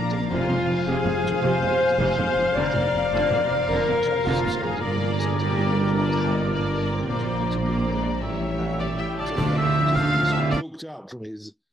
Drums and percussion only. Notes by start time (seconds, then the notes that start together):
9.38 concert bass drum, snare, crash, tam-tam
9.96 concert bass drum, snare
10.52 concert bass drum, snare